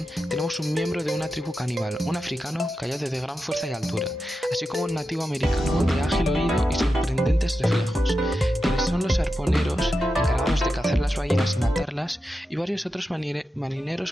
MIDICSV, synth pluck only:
0, 0, Header, 1, 2, 480
1, 0, Start_track
1, 0, Tempo, 458015
1, 1854, Time_signature, 4, 2, 24, 8
1, 12397, End_track
2, 0, Start_track
2, 0, Title_t, "Synth pluck"
2, 0, Program_c, 0, 84
2, 323, Note_on_c, 0, 71, 85
2, 412, Note_off_c, 0, 71, 0
2, 804, Note_on_c, 0, 69, 92
2, 963, Note_off_c, 0, 69, 0
2, 1135, Note_on_c, 0, 72, 92
2, 1326, Note_off_c, 0, 72, 0
2, 1854, Note_on_c, 0, 72, 95
2, 2045, Note_off_c, 0, 72, 0
2, 2724, Note_on_c, 0, 76, 86
2, 2812, Note_off_c, 0, 76, 0
2, 3684, Note_on_c, 0, 74, 90
2, 3772, Note_off_c, 0, 74, 0
2, 4162, Note_on_c, 0, 72, 86
2, 4251, Note_off_c, 0, 72, 0
2, 4642, Note_on_c, 0, 71, 89
2, 4802, Note_off_c, 0, 71, 0
2, 4972, Note_on_c, 0, 69, 90
2, 5164, Note_off_c, 0, 69, 0
2, 5693, Note_on_c, 0, 71, 100
2, 5884, Note_off_c, 0, 71, 0
2, 6562, Note_on_c, 0, 74, 91
2, 6651, Note_off_c, 0, 74, 0
2, 7524, Note_on_c, 0, 72, 90
2, 7612, Note_off_c, 0, 72, 0
2, 8003, Note_on_c, 0, 71, 87
2, 8092, Note_off_c, 0, 71, 0
2, 8482, Note_on_c, 0, 69, 92
2, 8642, Note_off_c, 0, 69, 0
2, 8814, Note_on_c, 0, 72, 98
2, 9005, Note_off_c, 0, 72, 0
2, 9533, Note_on_c, 0, 72, 106
2, 9725, Note_off_c, 0, 72, 0
2, 10403, Note_on_c, 0, 76, 92
2, 10492, Note_off_c, 0, 76, 0
2, 11364, Note_on_c, 0, 74, 94
2, 11452, Note_off_c, 0, 74, 0
2, 11842, Note_on_c, 0, 72, 90
2, 11931, Note_off_c, 0, 72, 0
2, 12322, Note_on_c, 0, 71, 92
2, 12397, Note_off_c, 0, 71, 0
2, 12397, End_track
0, 0, End_of_file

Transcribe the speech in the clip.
tenemos un miembro de una tribu caníbal, un africano callado de gran fuerza y altura, así como un nativo americano de ágil oído y sorprendentes reflejos, quienes son los arponeros encargados de cazar las ballenas y matarlas, y varios otros marineros